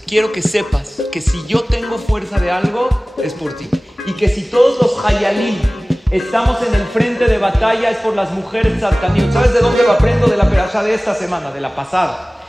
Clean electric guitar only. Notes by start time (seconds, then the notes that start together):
0.17 C#4 G#4 C5
0.45 muted clean electric guitar stroke
0.60 C#4 G#4 C5
0.70 muted clean electric guitar stroke
0.88 muted clean electric guitar stroke
0.98 C#4 G#4 C5
1.17 muted clean electric guitar stroke
1.27 C#4 G#4 C5
1.45 muted clean electric guitar stroke
1.55 muted clean electric guitar stroke
1.72 muted clean electric guitar stroke
1.82 C#4 G#4 C5
1.99 muted clean electric guitar stroke
2.35 C#4 G#4 C5
2.65 muted clean electric guitar stroke
2.80 C#4 G#4 C5
2.90 muted clean electric guitar stroke
3.08 muted clean electric guitar stroke
3.17 C#4 G#4 C5
3.35 muted clean electric guitar stroke
3.46 C#4 G#4 C#5
3.62 muted clean electric guitar stroke
3.73 muted clean electric guitar stroke
3.89 muted clean electric guitar stroke
3.98 C#4 G#4 C5
4.15 muted clean electric guitar stroke
4.54 C#4 G#4 C5
4.82 muted clean electric guitar stroke
4.97 C#4 G#4 C5
5.10 muted clean electric guitar stroke
5.27 muted clean electric guitar stroke
5.37 C#4 G#4 C5
5.54 muted clean electric guitar stroke
5.63 C#4 G#4 C5
5.80 muted clean electric guitar stroke
5.92 muted clean electric guitar stroke
6.07 muted clean electric guitar stroke
6.19 C#4 G#4 C5
6.36 muted clean electric guitar stroke
6.73 F4 G4 C#5
7.00 muted clean electric guitar stroke
7.17 F4 G4 C#5
7.44 muted clean electric guitar stroke
8.92 C#4 G#4 C5
9.19 muted clean electric guitar stroke
9.35 C#4 G#4 C5
9.62 muted clean electric guitar stroke
9.72 C#4 G#4 C5
9.90 muted clean electric guitar stroke
10.00 C#4 G#4 C5
10.17 muted clean electric guitar stroke
10.28 muted clean electric guitar stroke
10.45 muted clean electric guitar stroke
10.56 C#4 G#4 C5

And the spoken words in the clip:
Quiero que sepas que si yo tengo fuerza de algo, es por ti. Y que si todos los hayalim estamos en el frente de batalla, es por las mujeres tzadkaniot. ¿Sabes de dónde lo aprendo? De la perasha de esta semana, de la pasada.